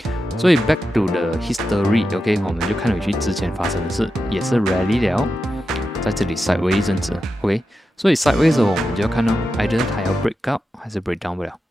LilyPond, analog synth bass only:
\new Staff \with { instrumentName = "Analog synth bass" } { \clef bass \time 4/4 \key bes \major \tempo 4 = 117 bes,,8 bes,8 bes,,8 bes,16 bes,16 f,8 bes,8 bes,,8 g,8~ | g,8 g,8 g,,8 g,16 g,16 d,8 g,8 g,,8 g,8 | c,8 c8 c,8 c16 c16 g,,8 c8 c,8 f,,8~ | f,,8 f,8 f,,8 f,16 f,16 r2 |
bes,,8 bes,8 bes,,8 bes,8 bes,,8 bes,8 aes,,8 g,,8 | }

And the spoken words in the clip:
所以 back to the history，OK，我们就看回去之前发生的事，也是 rally 了，在这里 side way 一阵子。OK，所以 side way 的时候，我们就要看哦，either 它要 break up 还是 break down 不了。